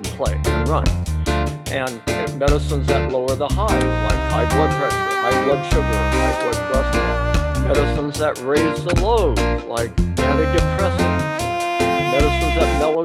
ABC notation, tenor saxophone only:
X:1
M:4/4
L:1/16
Q:1/4=74
K:Cdor
V:1 name="Tenor saxophone"
z16 | z2 E4 G4- G F E4 | D8 z8 | z2 C4 E2 F8 |]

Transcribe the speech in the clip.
and play and run. And it, medicines that lower the highs, like high blood pressure, high blood sugar, high blood cholesterol. Medicines that raise the lows, like antidepressants. Medicines that mellow